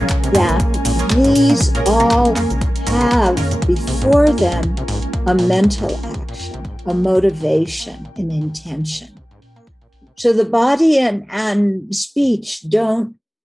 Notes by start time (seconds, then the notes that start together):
Already playing: G#3 A#3 C#4 A#4 G#5
0.00 C#4 F4 G#4 A#4
0.09 kick, clap, closed hi-hat, cabasa
0.24 C3, closed hi-hat, cabasa
0.35 F2 G#2 C#4 F4 G#4 C5, mid tom, open hi-hat, cabasa
0.49 A#1, closed hi-hat, cabasa
0.60 A#3, kick, closed hi-hat, cabasa
0.74 C#3, closed hi-hat, cabasa
0.85 A#1 A#2, open hi-hat, cabasa
0.99 C#4 F4 G#4 A#4, closed hi-hat, cabasa
1.10 C3, kick, clap, closed hi-hat, cabasa
1.24 G#2, closed hi-hat, cabasa
1.35 A#2, open hi-hat, cabasa
1.50 A#3, closed hi-hat, mid tom, cabasa
1.61 C#3, kick, closed hi-hat, cabasa
1.75 A#2 C#4 F4 G#4 A#4, closed hi-hat, cabasa
1.86 A#1, open hi-hat, cabasa
2.00 C3 C#4 F4 G#4 A#4, closed hi-hat, mid tom, cabasa
2.11 G#2, kick, clap, closed hi-hat, cabasa
2.25 closed hi-hat, mid tom, cabasa
2.36 F2 A#3 C#4 F4 G#4 A#4, clap, mid tom, open hi-hat, cabasa
2.50 A#1 C#3, closed hi-hat, cabasa
2.61 A#2, kick, closed hi-hat, cabasa
2.76 closed hi-hat, cabasa
2.87 A#1 G#2 C#4 F4 G#4 A#4, open hi-hat, cabasa
3.01 C#3 C#4 F4 G#4 C5, closed hi-hat, cabasa
3.12 kick, clap, closed hi-hat, cabasa
3.26 G#3, closed hi-hat, cabasa
3.37 F2 G#2 C#4 F4 G#4 A#4, open hi-hat, cabasa
3.51 A#2, closed hi-hat, cabasa
3.62 A#2 F4, kick, closed hi-hat
3.76 closed hi-hat
3.87 A#1 C3, open hi-hat
4.02 G#2, closed hi-hat
4.13 kick, closed hi-hat
4.27 A#3, closed hi-hat
4.38 F2 C#3, open hi-hat
4.52 A#1 A#2, closed hi-hat
4.63 kick, closed hi-hat
4.77 C3, closed hi-hat
4.88 A#1 G#2, open hi-hat
5.02 closed hi-hat
5.13 A#3, kick, closed hi-hat
5.22 G5
5.28 C#3, closed hi-hat
5.39 A#2, open hi-hat
5.53 closed hi-hat
5.64 C3, kick, closed hi-hat
5.78 G#2, closed hi-hat
5.89 A#1, open hi-hat
6.03 A#3, closed hi-hat
6.14 C#3, kick, closed hi-hat
6.29 A#2, closed hi-hat
6.40 F2, open hi-hat
6.54 A#1 C3, closed hi-hat
6.65 G#2, kick, closed hi-hat
6.79 closed hi-hat
6.90 A#1 A#3, open hi-hat
7.04 C#3, closed hi-hat
7.15 A#2, kick, closed hi-hat
7.29 closed hi-hat
7.40 A#2 C3, open hi-hat
7.55 G#2, closed hi-hat
7.66 kick, closed hi-hat
7.80 A#3, closed hi-hat
7.91 A#1 C#3, open hi-hat
8.05 A#2, closed hi-hat
8.16 kick, closed hi-hat
8.30 C3, closed hi-hat
8.41 F2 G#2, open hi-hat
8.55 A#1, closed hi-hat
8.66 A#3, kick, closed hi-hat
8.81 C#3, closed hi-hat
8.92 A#1 A#2, open hi-hat
9.06 closed hi-hat
9.17 C3, kick, closed hi-hat
9.31 G#2, closed hi-hat
9.42 A#2, open hi-hat
9.56 A#3, closed hi-hat
9.67 C#3, kick, closed hi-hat
9.81 A#2, closed hi-hat
9.93 A#1, open hi-hat
10.07 C3, closed hi-hat
10.18 G#2, kick, closed hi-hat
10.32 closed hi-hat
10.43 F2 A#3, open hi-hat
10.57 A#1 C#3, closed hi-hat
10.68 A#2, kick, closed hi-hat
10.82 closed hi-hat
10.93 A#1 A#2, open hi-hat
11.07 A#2, closed hi-hat
11.19 kick, closed hi-hat
11.33 A#3, closed hi-hat
11.44 A#1 A#3, open hi-hat
11.58 C#3, closed hi-hat